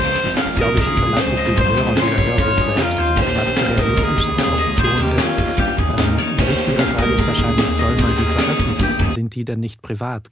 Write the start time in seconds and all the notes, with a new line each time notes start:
Already playing: C#2 C#3 F3 G#3 C#4 F4 C5
0.00 C5
0.16 ride
0.25 G#1
0.37 F5, snare, ride
0.46 G#1
0.57 D#5, kick, ride
0.61 A#4
0.67 C2
0.77 A#4, kick, ride
0.81 G#4
0.87 C#3
0.97 G#4, kick, ride
1.06 C2
1.16 snare, ride
1.21 C5
1.27 C#2
1.37 C#3 F3 G#3 D#5, ride
1.41 C#4 F4
1.47 C2
1.57 C5, kick, ride
1.77 C#2 G#4, ride
1.96 C#3 C6, snare, ride
2.02 C#5
2.17 C#2, kick, ride
2.38 F2 F4, kick, ride
2.57 G2 G#4, kick, ride
2.77 F2 A#4, snare, ride
2.82 F4
2.97 D#2 C5, ride
3.15 D#2 D#3 A#3 C#4 G4, kick, crash
3.22 C5
3.37 ride
3.47 A#1
3.56 F5, snare, ride
3.68 A#1
3.77 D#5, kick, ride
3.82 A#4
3.88 C#2
3.97 A#4, kick, ride
4.04 G#4
4.09 D#3
4.18 kick, ride
4.29 C#2
4.38 snare, ride
4.43 G#4
4.48 D#2
4.57 D#5, ride
4.68 C#2
4.76 D#3 A#3 C#4 G4 C5, kick, ride
4.84 G#4
4.97 D#2 A#4, ride
5.02 G4
5.18 D#3 C#5, snare, ride
5.23 F4
5.38 D#2, kick, ride
5.57 G2 G4, kick, ride
5.78 D#2 G#4, kick, ride
5.97 D#2 A#4, snare, ride
6.02 D#4
6.17 D#3 C#5, ride
6.37 D#2 D#3 A#3 C#4 G4, kick, crash
6.43 C5
6.58 ride
6.67 A#1
6.79 F5, snare, ride
6.88 A#1
6.98 A#4 D#5, kick, ride
7.06 C#2
7.18 G#4 A#4, kick, ride
7.28 D#3
7.39 kick, ride
7.49 C#2
7.58 snare, ride
7.68 D#2
7.77 G#4 D#5, ride
7.88 C#2
7.97 D#3 A#3 C#4 G4 C5, kick, ride
8.18 D#2 A#4, ride
8.38 D#3 C#5, snare, ride
8.59 D#2, kick, ride
8.79 G2, kick, ride
8.83 G4
8.99 D#2 G#4, kick, ride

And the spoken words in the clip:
Ich glaube, ich überlasse jetzt jedem Hörer und jeder Hörerin selbst, was die realistischste Option ist. Ähm, die wichtigere Frage ist wahrscheinlich, soll man die veröffentlichen? Sind die denn nicht privat?